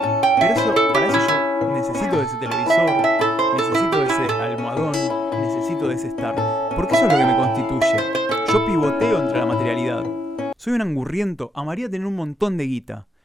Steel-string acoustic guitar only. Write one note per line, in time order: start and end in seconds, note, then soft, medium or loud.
0.00 0.52 A2 medium
0.00 0.37 C#4 medium
0.00 0.56 E4 medium
0.00 2.12 A4 medium
0.37 1.08 C#4 medium
0.55 1.05 E3 medium
0.55 0.88 E4 medium
0.89 2.12 E4 medium
1.07 1.57 A2 medium
1.07 1.93 C#4 medium
1.61 2.10 E3 medium
1.95 2.12 C#4 medium
2.12 2.62 A2 medium
2.12 2.98 A4 medium
2.46 4.06 C#4 medium
2.66 3.15 E3 medium
2.66 3.19 E4 medium
2.99 6.37 A4 medium
3.19 3.68 A2 medium
3.19 4.77 E4 medium
3.72 4.21 E3 medium
4.06 4.25 C#4 medium
4.24 4.74 A2 medium
4.24 4.58 C#4 medium
4.58 4.77 C#4 medium
4.77 5.26 E3 medium
4.77 4.93 C#4 medium
4.93 5.09 E4 soft
5.10 5.32 E4 medium
5.32 5.80 A2 medium
5.32 6.91 E4 medium
5.84 6.33 E3 medium
6.18 6.70 C#4 medium
6.37 6.85 A2 medium
6.37 7.23 A4 medium
6.71 8.28 C#4 medium
6.91 7.39 E3 medium
6.91 7.43 E4 medium
7.24 8.46 A4 medium
7.42 7.91 A2 medium
7.42 8.48 E4 medium
7.94 8.43 E3 medium
8.29 8.46 C#4 medium
8.48 8.97 A2 medium
8.48 9.01 E4 medium
8.83 10.37 C#4 medium
9.01 9.49 E3 medium
9.01 9.35 E4 medium
9.35 9.52 E4 medium
9.51 10.01 A2 medium
9.51 10.53 E4 medium
10.05 10.53 E3 medium
10.38 10.53 C#4 medium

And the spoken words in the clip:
Pero eso, para eso yo necesito de ese televisor, necesito de ese almohadón, necesito de ese estar. Porque eso es lo que me constituye. Yo pivoteo entre la materialidad. Soy un angurriento, amaría tener un montón de guita,